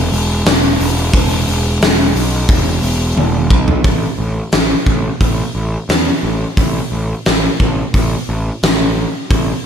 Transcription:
0.12 E1, open hi-hat
0.46 E1, snare, open hi-hat
0.79 E1, open hi-hat
1.13 E1, kick, open hi-hat
1.48 E1, open hi-hat
1.81 E1, snare, open hi-hat
2.14 B1, open hi-hat
2.49 E1, kick, open hi-hat
2.82 E1, open hi-hat
3.17 E1, high tom
3.50 B1, kick
3.68 floor tom
3.84 A1, kick, open hi-hat
4.18 A1
4.52 A1, snare, open hi-hat
4.86 A1, kick
5.21 A1, kick, open hi-hat
5.55 A1
5.89 E2, snare, open hi-hat
6.23 A1
6.57 A1, kick, open hi-hat
6.92 A1
7.26 A1, snare, open hi-hat
7.60 A1, kick
7.94 A1, kick, open hi-hat
8.29 A1
8.63 A1, snare, open hi-hat
9.31 A1, kick, open hi-hat

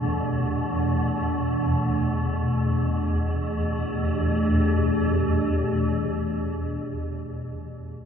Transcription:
Already playing: E2 B2 E3 A3 D4 G4
2.92 E2 B2 E3
3.09 A3
3.24 D4
3.39 G4

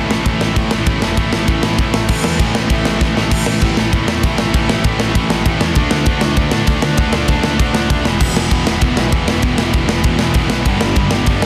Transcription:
Already playing: A2 E3 A3 C#4 E4
0.10 A1 A2 E3 A3, snare
0.25 A1 A2 E3 A3, kick, ride
0.41 A1 A2 E3 A3, snare
0.56 A2 E3 A3, kick, ride
0.71 A1 A2 E3 A3 C#4 E4, snare
0.86 A1 A2 E3 A3, kick, ride
1.02 E1 A2 E3 A3, snare
1.17 A1 A2 E3 A3 C#4 E4, kick, ride
1.32 A1 A2 E3 A3, snare
1.47 A1 A2 E3 A3, kick, ride
1.63 A1 A2 E3 A3, snare
1.78 A2 E3 A3, kick, ride
1.94 A1 A2 E3 A3, snare
2.09 A1 A2 E3 A3 C#4 E4, kick, crash
2.24 E2, snare
2.38 A1 A2 E3 A3, kick, ride
2.54 A1 A2 E3 A3, snare
2.69 A1 A2 E3 A3, kick, ride
2.85 A1, snare
2.99 A1 A2 E3 A3, kick, snare
3.15 A1 A2 E3 A3 C#4 E4, snare
3.30 A1 A2 E3 A3 C#4 E4 A4, kick, crash
3.46 A1 A2 E3 A3, snare
3.61 A1 A2 E3 A3, kick, ride
3.77 A1 A2 E3 A3, snare
3.93 A1 A2 E3 A3, kick, ride
4.07 E2 A2 E3 A3, snare
4.23 A1 A2 E3 A3, kick, ride
4.38 A1 A2 E3 A3, snare
4.54 A1 A2 E3 A3 C#4 E4 A4, kick, ride
4.69 A1 A2 E3 A3, snare
4.84 A1 A2 E3 A3, kick, ride
5.00 A2 E3 A3, snare
5.15 A1 A2 E3 A3, kick, ride
5.30 A2 E3 A3, snare
5.46 A1 A2 E3 A3, kick, ride
5.60 E2 A2 E3 A3, snare
5.75 D2 D3 A3 D4 F#4, kick, ride
5.91 D2 D3 A3 D4, snare
6.06 D2 D3 A3 D4, kick, ride
6.21 D2 D3 A3 D4, snare
6.37 D2 D3 A3 D4, kick, ride
6.51 A2 D3 A3 D4, snare
6.67 D2 D3 A3 D4, kick, ride
6.82 D2 D3 A3 D4, snare
6.97 D2 D3 A3 D4 F#4, kick, ride
7.13 D2 D3 A3 D4, snare
7.28 D2 D3 A3 D4, kick, ride
7.43 D3 A3 D4, snare
7.60 D2 D3 A3 D4, kick, ride
7.75 D3 A3 D4, snare
7.90 D2 D3 A3 D4, kick, ride
8.05 E1 E2 B2 E3 G3 B3 E4, snare
8.21 E1 E2 B2 E3, kick, crash
8.36 E1 E2 B2 E3, snare
8.51 E1 E2 B2 E3, kick, ride
8.66 E1 E2 B2 E3, snare
8.81 E1 E2 B2 E3, kick, ride
8.97 B1 E2 B2 E3, snare
9.12 E1 E2 B2 E3, kick, ride
9.27 E1 E2 B2 E3 G3 B3 E4, snare
9.42 E1 E2 B2 E3, kick, ride
9.58 E1 E2 B2 E3, snare
9.73 E1 E2 B2 E3, kick, ride
9.89 E2 B2 E3, snare
10.04 E1 E2 B2 E3, kick, ride
10.19 E2 B2 E3, snare
10.34 E1 E2 B2 E3, kick, ride
10.50 B1 E2 B2 E3, snare
10.65 G1 G2 D3 G3 B3 D4, kick, ride
10.81 G1 G2 D3 G3, snare
10.96 G1 G2 D3 G3, kick, ride
11.11 G1 G2 D3 G3, snare
11.26 G1 G2 D3 G3, kick, ride
11.42 D2 D3 G3, snare

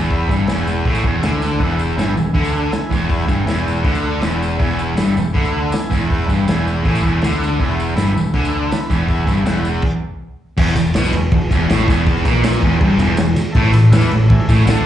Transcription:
Already playing: E1 E2
0.09 B4 E5 B5, kick, open hi-hat
0.29 G1 G2, kick, tambourine
0.46 E1 E2 B4 E5 G#5, snare, open hi-hat, tambourine
0.67 tambourine
0.85 A1 A2 B4 E5 G#5, kick, open hi-hat
0.95 tambourine
1.03 E1 E2, kick
1.20 D2 D3 B4 E5 G#5, snare, open hi-hat, tambourine
1.42 tambourine
1.59 E1 E2 B4 E5 F#5, kick, open hi-hat
1.79 tambourine
1.97 G1 G2 B4 E5 G#5, snare, open hi-hat, tambourine
2.16 E1 E2, tambourine
2.33 D2 D3 B4 E5 G#5, kick, open hi-hat
2.45 tambourine
2.71 B4 E5 G#5, muted distorted electric guitar stroke, muted picked electric bass stroke, snare, open hi-hat, tambourine
2.90 E1 E2, kick, tambourine
3.09 B4 E5 G#5, kick, open hi-hat, tambourine
3.20 tambourine
3.27 G1 G2, kick, tambourine
3.45 E1 E2 B4 E5 G#5, snare, open hi-hat, tambourine
3.59 tambourine
3.68 tambourine
3.77 tambourine
3.84 D2 D3 B4 E5 F#5, kick, open hi-hat
3.95 tambourine
4.04 tambourine
4.21 E1 E2 B4 E5 F#5, snare, open hi-hat, tambourine
4.33 tambourine
4.43 tambourine
4.51 tambourine
4.58 E1 E2 B4 E5 G#5, kick, open hi-hat
4.79 tambourine
4.96 G1 G2 B4 E5 B5, snare, open hi-hat, tambourine
5.16 E1 E2, tambourine
5.33 D2 D3 B4 E5 B5, kick, open hi-hat
5.45 tambourine
5.70 B4 E5 G#5, muted distorted electric guitar stroke, muted picked electric bass stroke, snare, open hi-hat, tambourine
5.90 E1 E2, kick, tambourine
6.07 B4 E5 F#5, kick, open hi-hat
6.28 G1 G2, kick, tambourine
6.46 E1 E2 B4 E5 G#5, snare, open hi-hat, tambourine
6.68 tambourine
6.84 A1 A2 B4 E5 G#5, kick, open hi-hat
6.95 tambourine
7.03 E1 E2, kick
7.21 D2 D3 B4 E5 F#5, snare, open hi-hat, tambourine
7.43 tambourine
7.58 E1 E2 B4 E5 F#5, kick, open hi-hat
7.80 tambourine
7.95 G1 G2 B4 E5 B5, snare, open hi-hat, tambourine
8.14 E1 E2, tambourine
8.33 D2 D3 B4 E5 G#5, kick, open hi-hat
8.45 tambourine
8.69 B4 E5 B5, muted distorted electric guitar stroke, muted picked electric bass stroke, snare, open hi-hat, tambourine
8.90 E1 E2, kick, tambourine
9.08 B4 E5 G#5, kick, open hi-hat, tambourine
9.26 G1 G2, kick, tambourine
9.38 tambourine
9.45 E1 E2 B4 E5 F#5, snare, open hi-hat, tambourine
9.57 tambourine
9.65 tambourine
9.74 tambourine
9.82 kick, crash
10.57 E1 E2, kick, crash, tambourine
10.68 tambourine
10.76 E1 E2, ride, tambourine
10.94 B1 B2, snare, ride, tambourine
11.05 tambourine
11.13 E1 E2, ride
11.32 E1 E2, kick, ride
11.51 E1 E2, kick, ride, tambourine
11.68 A1 A2, snare, ride, tambourine
11.81 tambourine
11.87 E1 E2, kick, ride, tambourine
11.99 tambourine
12.06 kick, ride, tambourine
12.17 tambourine
12.24 A#1 A#2, kick, ride, tambourine
12.43 snare, ride, tambourine
12.53 tambourine
12.62 E1 E2, kick, ride
12.80 G1 G2, kick, ride
12.98 E1 E2, ride, tambourine
13.17 E1 E2, snare, ride, tambourine
13.27 tambourine
13.36 muted distorted electric guitar stroke, muted picked electric bass stroke, ride, tambourine
13.45 tambourine
13.52 A1 A2 A4 E5 A5, kick, ride, tambourine
13.64 tambourine
13.73 A1 A2, ride, tambourine
13.91 E2 E3 A4 E5 B5, snare, ride, tambourine
14.01 tambourine
14.11 A1 A2, ride
14.27 A1 A2 A4 E5 G#5, kick, ride
14.49 A1 A2, kick, ride, tambourine
14.66 D2 D3 A4 E5 A5, snare, ride, tambourine
14.77 tambourine

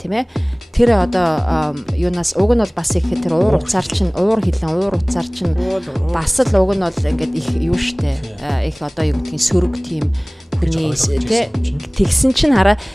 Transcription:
0.36 kick, closed hi-hat
0.61 closed hi-hat
0.75 closed hi-hat
0.87 kick, closed hi-hat
1.00 closed hi-hat, high conga
1.12 closed hi-hat
1.26 closed hi-hat
1.38 kick, closed hi-hat
1.50 high conga
1.62 closed hi-hat
1.77 closed hi-hat
1.88 kick, closed hi-hat
2.02 closed hi-hat
2.13 closed hi-hat
2.28 closed hi-hat
2.39 kick, closed hi-hat
2.64 closed hi-hat
2.78 closed hi-hat
2.89 kick, closed hi-hat
3.03 closed hi-hat, high conga
3.15 closed hi-hat, high conga
3.29 closed hi-hat
3.41 kick, closed hi-hat, high conga
3.66 closed hi-hat
3.79 closed hi-hat
3.92 kick, closed hi-hat
4.04 closed hi-hat
4.17 closed hi-hat
4.31 closed hi-hat
4.42 kick, closed hi-hat
4.68 closed hi-hat
4.81 closed hi-hat
4.94 kick, closed hi-hat
5.08 closed hi-hat, high conga
5.19 closed hi-hat
5.33 closed hi-hat
5.45 kick, closed hi-hat
5.58 high conga
5.70 closed hi-hat
5.83 closed hi-hat
5.95 kick, closed hi-hat
6.09 closed hi-hat
6.21 closed hi-hat
6.35 closed hi-hat
6.46 kick, closed hi-hat
6.72 closed hi-hat
6.86 closed hi-hat
6.97 kick, closed hi-hat
7.10 closed hi-hat, high conga
7.22 closed hi-hat, high conga
7.36 closed hi-hat
7.47 kick, closed hi-hat, high conga
7.73 closed hi-hat, high conga
7.87 closed hi-hat
7.98 kick, closed hi-hat
8.11 closed hi-hat
8.23 closed hi-hat
8.38 closed hi-hat
8.49 kick, closed hi-hat
8.75 closed hi-hat
8.88 closed hi-hat
8.99 kick, closed hi-hat
9.14 closed hi-hat, high conga
9.25 closed hi-hat
9.39 closed hi-hat
9.51 kick, closed hi-hat
9.64 high conga
9.76 closed hi-hat
9.89 closed hi-hat
10.01 kick, closed hi-hat
10.14 closed hi-hat
10.27 closed hi-hat
10.40 closed hi-hat
10.52 kick, closed hi-hat
10.78 closed hi-hat
10.92 closed hi-hat
11.04 kick, closed hi-hat
11.16 closed hi-hat, high conga
11.28 closed hi-hat, high conga
11.42 closed hi-hat
11.54 kick, closed hi-hat, high conga
11.80 closed hi-hat
11.93 closed hi-hat
12.04 kick, closed hi-hat
12.18 closed hi-hat
12.30 closed hi-hat
12.44 closed hi-hat
12.55 kick, closed hi-hat
12.81 closed hi-hat

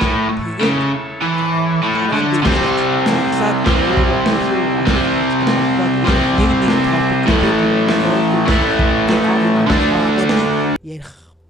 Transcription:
Already playing: E4 A4 C#5
0.00 A2, kick, snare, crash
0.30 A2
0.61 C#3, snare, crash
1.22 E3
1.83 A2
2.13 D3
2.42 C3 G3 E4 G4 C5, kick, snare, crash
2.47 C4
3.06 snare, open hi-hat
3.65 C3 G3, kick, snare, open hi-hat
3.69 C4
3.97 kick
4.26 snare, open hi-hat
4.85 C3 G3, kick, snare, open hi-hat
4.90 C4
5.47 snare, open hi-hat
6.05 C3 G3, kick, snare, open hi-hat
6.10 C4
6.38 kick
6.68 snare, open hi-hat
7.26 A2 E3 E4 A4 C#5, kick, snare, open hi-hat
7.31 A3
7.89 snare, open hi-hat
8.46 A2 E3, kick, snare, open hi-hat
8.51 A3
8.79 kick
9.09 snare, open hi-hat
9.67 D3 A3 F#4 A4 D5, kick, snare, open hi-hat
9.72 D4
10.29 snare, open hi-hat

